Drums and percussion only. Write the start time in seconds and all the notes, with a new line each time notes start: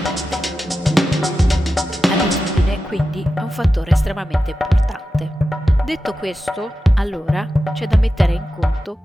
0.06 closed hi-hat, darbuka tek
0.17 shaker
0.32 closed hi-hat, darbuka ka, darbuka tek, shaker
0.44 closed hi-hat, shaker
0.59 closed hi-hat
0.70 darbuka ka, shaker
0.85 closed hi-hat, darbuka tek, darbuka dum, shaker
0.97 snare, closed hi-hat, shaker
1.12 closed hi-hat, darbuka dum
1.23 darbuka ka, darbuka tek, shaker
1.39 kick, closed hi-hat, shaker
1.50 closed hi-hat, darbuka ka, shaker
1.66 closed hi-hat
1.77 darbuka ka, darbuka tek, shaker
1.93 closed hi-hat, shaker
2.04 snare, closed hi-hat, shaker
2.20 closed hi-hat, darbuka tek
2.31 shaker
2.46 closed hi-hat, shaker
2.57 kick, shaker
2.85 darbuka ka, shaker
2.99 darbuka tek, darbuka dum, shaker
3.12 shaker
3.26 darbuka dum
3.37 darbuka ka, darbuka tek, shaker
3.54 shaker
3.64 kick
3.91 kick, darbuka tek, darbuka dum, shaker
4.08 shaker
4.19 shaker
4.34 kick, darbuka tek
4.46 shaker
4.61 darbuka ka, darbuka tek, shaker
4.72 kick, shaker
4.99 shaker
5.15 darbuka dum, shaker
5.26 shaker
5.41 darbuka dum
5.52 darbuka ka, darbuka tek, shaker
5.68 kick, shaker
5.79 darbuka ka, shaker
6.05 darbuka tek, shaker
6.22 shaker
6.33 shaker
6.48 darbuka tek
6.60 shaker
6.75 shaker
6.86 kick
7.13 darbuka ka, shaker
7.28 darbuka tek, darbuka dum, shaker
7.40 shaker
7.56 darbuka dum
7.67 darbuka ka, darbuka tek, shaker
7.83 shaker
7.93 kick
8.20 kick, darbuka tek, darbuka dum, shaker
8.37 shaker
8.48 shaker
8.63 kick, darbuka tek
8.74 shaker